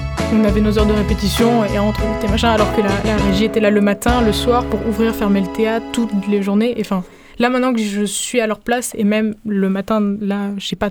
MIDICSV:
0, 0, Header, 1, 8, 480
1, 0, Start_track
1, 0, Key_signature, 4, "minor"
1, 0, Tempo, 600601
1, 624, Time_signature, 4, 2, 24, 8
1, 6609, End_track
2, 0, Start_track
2, 0, Title_t, "String section"
2, 0, Program_c, 0, 48
2, 0, Note_on_c, 0, 69, 72
2, 0, Note_on_c, 0, 76, 77
2, 0, Note_on_c, 0, 85, 78
2, 590, Note_off_c, 0, 69, 0
2, 590, Note_off_c, 0, 85, 0
2, 591, Note_off_c, 0, 76, 0
2, 636, Note_on_c, 0, 76, 78
2, 636, Note_on_c, 0, 83, 89
2, 642, Note_on_c, 0, 68, 75
2, 2519, Note_off_c, 0, 76, 0
2, 2520, Note_off_c, 0, 83, 0
2, 2522, Note_off_c, 0, 68, 0
2, 2546, Note_on_c, 0, 76, 71
2, 2550, Note_on_c, 0, 68, 72
2, 2551, Note_on_c, 0, 83, 84
2, 2680, Note_off_c, 0, 76, 0
2, 2682, Note_off_c, 0, 68, 0
2, 2682, Note_off_c, 0, 83, 0
2, 3262, Note_on_c, 0, 68, 90
2, 3262, Note_on_c, 0, 76, 94
2, 3263, Note_on_c, 0, 83, 104
2, 5071, Note_off_c, 0, 68, 0
2, 5071, Note_off_c, 0, 76, 0
2, 5072, Note_off_c, 0, 83, 0
2, 6609, End_track
3, 0, Start_track
3, 0, Title_t, "Clean electric guitar"
3, 0, Program_c, 1, 27
3, 142, Note_on_c, 1, 64, 72
3, 146, Note_on_c, 1, 69, 86
3, 147, Note_on_c, 1, 73, 91
3, 151, Note_on_c, 1, 76, 92
3, 255, Note_off_c, 1, 64, 0
3, 257, Note_off_c, 1, 69, 0
3, 258, Note_off_c, 1, 73, 0
3, 259, Note_off_c, 1, 76, 0
3, 1110, Note_on_c, 1, 64, 78
3, 1112, Note_on_c, 1, 68, 95
3, 1118, Note_on_c, 1, 71, 86
3, 1119, Note_on_c, 1, 76, 94
3, 1220, Note_off_c, 1, 64, 0
3, 1221, Note_off_c, 1, 68, 0
3, 1223, Note_off_c, 1, 71, 0
3, 1224, Note_off_c, 1, 76, 0
3, 2065, Note_on_c, 1, 64, 72
3, 2066, Note_on_c, 1, 68, 65
3, 2073, Note_on_c, 1, 71, 70
3, 2074, Note_on_c, 1, 76, 72
3, 2178, Note_off_c, 1, 64, 0
3, 2178, Note_off_c, 1, 68, 0
3, 2181, Note_off_c, 1, 71, 0
3, 2182, Note_off_c, 1, 76, 0
3, 2527, Note_on_c, 1, 61, 90
3, 2544, Note_on_c, 1, 68, 80
3, 2558, Note_on_c, 1, 71, 76
3, 2570, Note_on_c, 1, 76, 90
3, 3101, Note_off_c, 1, 61, 0
3, 3101, Note_off_c, 1, 68, 0
3, 3101, Note_off_c, 1, 71, 0
3, 3101, Note_off_c, 1, 76, 0
3, 3247, Note_on_c, 1, 61, 70
3, 3267, Note_on_c, 1, 68, 64
3, 3280, Note_on_c, 1, 71, 70
3, 3287, Note_on_c, 1, 76, 74
3, 6045, Note_off_c, 1, 61, 0
3, 6064, Note_off_c, 1, 68, 0
3, 6075, Note_off_c, 1, 71, 0
3, 6075, Note_off_c, 1, 76, 0
3, 6609, End_track
4, 0, Start_track
4, 0, Title_t, "Grand piano"
4, 0, Program_c, 2, 0
4, 142, Note_on_c, 2, 61, 82
4, 145, Note_on_c, 2, 69, 78
4, 148, Note_on_c, 2, 76, 101
4, 399, Note_off_c, 2, 61, 0
4, 400, Note_off_c, 2, 69, 0
4, 402, Note_off_c, 2, 76, 0
4, 627, Note_on_c, 2, 59, 82
4, 628, Note_on_c, 2, 68, 73
4, 635, Note_on_c, 2, 76, 86
4, 882, Note_off_c, 2, 59, 0
4, 882, Note_off_c, 2, 68, 0
4, 886, Note_off_c, 2, 76, 0
4, 1105, Note_on_c, 2, 59, 76
4, 1105, Note_on_c, 2, 68, 75
4, 1114, Note_on_c, 2, 76, 77
4, 1361, Note_off_c, 2, 59, 0
4, 1361, Note_off_c, 2, 68, 0
4, 1365, Note_off_c, 2, 76, 0
4, 1596, Note_on_c, 2, 59, 87
4, 1597, Note_on_c, 2, 68, 79
4, 1600, Note_on_c, 2, 76, 99
4, 1847, Note_off_c, 2, 59, 0
4, 1847, Note_off_c, 2, 68, 0
4, 1849, Note_off_c, 2, 76, 0
4, 2060, Note_on_c, 2, 59, 81
4, 2064, Note_on_c, 2, 68, 75
4, 2067, Note_on_c, 2, 76, 88
4, 2319, Note_off_c, 2, 59, 0
4, 2321, Note_off_c, 2, 68, 0
4, 2322, Note_off_c, 2, 76, 0
4, 2532, Note_on_c, 2, 61, 86
4, 2548, Note_on_c, 2, 71, 76
4, 2561, Note_on_c, 2, 76, 82
4, 2672, Note_off_c, 2, 61, 0
4, 2681, Note_off_c, 2, 71, 0
4, 2688, Note_off_c, 2, 76, 0
4, 3254, Note_on_c, 2, 61, 72
4, 3269, Note_on_c, 2, 71, 68
4, 3286, Note_on_c, 2, 76, 88
4, 5627, Note_off_c, 2, 61, 0
4, 5634, Note_off_c, 2, 71, 0
4, 5643, Note_off_c, 2, 76, 0
4, 6609, End_track
5, 0, Start_track
5, 0, Title_t, "Clean electric guitar"
5, 0, Program_c, 3, 27
5, 1956, Note_on_c, 3, 64, 71
5, 2063, Note_off_c, 3, 64, 0
5, 2067, Note_on_c, 3, 66, 82
5, 2180, Note_off_c, 3, 66, 0
5, 2184, Note_on_c, 3, 68, 72
5, 2527, Note_off_c, 3, 68, 0
5, 6609, End_track
6, 0, Start_track
6, 0, Title_t, "Fingered electric bass"
6, 0, Program_c, 4, 33
6, 0, Note_on_c, 4, 37, 85
6, 106, Note_off_c, 4, 37, 0
6, 152, Note_on_c, 4, 40, 90
6, 248, Note_off_c, 4, 40, 0
6, 389, Note_on_c, 4, 33, 77
6, 486, Note_off_c, 4, 33, 0
6, 518, Note_on_c, 4, 35, 89
6, 612, Note_off_c, 4, 35, 0
6, 633, Note_on_c, 4, 37, 93
6, 927, Note_off_c, 4, 37, 0
6, 989, Note_on_c, 4, 37, 77
6, 1086, Note_off_c, 4, 37, 0
6, 1107, Note_on_c, 4, 49, 103
6, 1305, Note_off_c, 4, 49, 0
6, 1350, Note_on_c, 4, 35, 80
6, 1547, Note_off_c, 4, 35, 0
6, 1830, Note_on_c, 4, 40, 82
6, 2027, Note_off_c, 4, 40, 0
6, 2070, Note_on_c, 4, 35, 78
6, 2167, Note_off_c, 4, 35, 0
6, 2306, Note_on_c, 4, 33, 71
6, 2405, Note_off_c, 4, 33, 0
6, 2429, Note_on_c, 4, 35, 86
6, 2527, Note_off_c, 4, 35, 0
6, 2540, Note_on_c, 4, 37, 89
6, 2677, Note_off_c, 4, 37, 0
6, 3266, Note_on_c, 4, 37, 92
6, 5633, Note_off_c, 4, 37, 0
6, 6609, End_track
7, 0, Start_track
7, 0, Title_t, "Muted fingered electric bass strokes"
7, 1715, Note_on_c, 9, 29, 44
7, 1795, Note_off_c, 9, 29, 0
7, 6609, End_track
8, 0, Start_track
8, 0, Title_t, "Drums"
8, 146, Note_on_c, 9, 39, 81
8, 146, Note_on_c, 9, 54, 76
8, 153, Note_on_c, 9, 42, 84
8, 157, Note_on_c, 9, 38, 116
8, 226, Note_off_c, 9, 39, 0
8, 226, Note_off_c, 9, 54, 0
8, 233, Note_off_c, 9, 42, 0
8, 237, Note_off_c, 9, 38, 0
8, 383, Note_on_c, 9, 54, 52
8, 390, Note_on_c, 9, 36, 89
8, 392, Note_on_c, 9, 42, 72
8, 463, Note_off_c, 9, 54, 0
8, 470, Note_off_c, 9, 36, 0
8, 472, Note_off_c, 9, 42, 0
8, 626, Note_on_c, 9, 54, 50
8, 629, Note_on_c, 9, 36, 117
8, 632, Note_on_c, 9, 42, 102
8, 706, Note_off_c, 9, 54, 0
8, 709, Note_off_c, 9, 36, 0
8, 712, Note_off_c, 9, 42, 0
8, 761, Note_on_c, 9, 38, 33
8, 841, Note_off_c, 9, 38, 0
8, 866, Note_on_c, 9, 42, 69
8, 869, Note_on_c, 9, 36, 88
8, 872, Note_on_c, 9, 54, 36
8, 946, Note_off_c, 9, 42, 0
8, 949, Note_off_c, 9, 36, 0
8, 952, Note_off_c, 9, 54, 0
8, 1100, Note_on_c, 9, 39, 104
8, 1100, Note_on_c, 9, 54, 103
8, 1113, Note_on_c, 9, 42, 90
8, 1122, Note_on_c, 9, 38, 112
8, 1180, Note_off_c, 9, 39, 0
8, 1180, Note_off_c, 9, 54, 0
8, 1193, Note_off_c, 9, 42, 0
8, 1202, Note_off_c, 9, 38, 0
8, 1342, Note_on_c, 9, 54, 54
8, 1358, Note_on_c, 9, 42, 58
8, 1422, Note_off_c, 9, 54, 0
8, 1438, Note_off_c, 9, 42, 0
8, 1580, Note_on_c, 9, 54, 35
8, 1585, Note_on_c, 9, 36, 85
8, 1599, Note_on_c, 9, 42, 75
8, 1660, Note_off_c, 9, 54, 0
8, 1665, Note_off_c, 9, 36, 0
8, 1679, Note_off_c, 9, 42, 0
8, 1814, Note_on_c, 9, 54, 53
8, 1822, Note_on_c, 9, 42, 55
8, 1829, Note_on_c, 9, 36, 86
8, 1894, Note_off_c, 9, 54, 0
8, 1902, Note_off_c, 9, 42, 0
8, 1909, Note_off_c, 9, 36, 0
8, 2067, Note_on_c, 9, 39, 81
8, 2067, Note_on_c, 9, 54, 86
8, 2076, Note_on_c, 9, 38, 64
8, 2146, Note_off_c, 9, 39, 0
8, 2146, Note_off_c, 9, 54, 0
8, 2156, Note_off_c, 9, 38, 0
8, 2303, Note_on_c, 9, 54, 56
8, 2313, Note_on_c, 9, 38, 95
8, 2383, Note_off_c, 9, 54, 0
8, 2393, Note_off_c, 9, 38, 0
8, 2433, Note_on_c, 9, 38, 89
8, 2513, Note_off_c, 9, 38, 0
8, 2543, Note_on_c, 9, 36, 110
8, 2545, Note_on_c, 9, 54, 67
8, 2548, Note_on_c, 9, 38, 82
8, 2623, Note_off_c, 9, 36, 0
8, 2625, Note_off_c, 9, 54, 0
8, 2628, Note_off_c, 9, 38, 0
8, 3262, Note_on_c, 9, 36, 105
8, 3263, Note_on_c, 9, 49, 78
8, 3267, Note_on_c, 9, 54, 86
8, 3342, Note_off_c, 9, 36, 0
8, 3343, Note_off_c, 9, 49, 0
8, 3347, Note_off_c, 9, 54, 0
8, 6609, End_track
0, 0, End_of_file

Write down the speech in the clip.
on avait nos heures de répétition et entre, on était machin, alors que la, la régie était là le matin, le soir, pour ouvrir, fermer le théâtre, toutes les journées. Et enfin, là maintenant que je suis à leur place, et même le matin, là, j'ai pas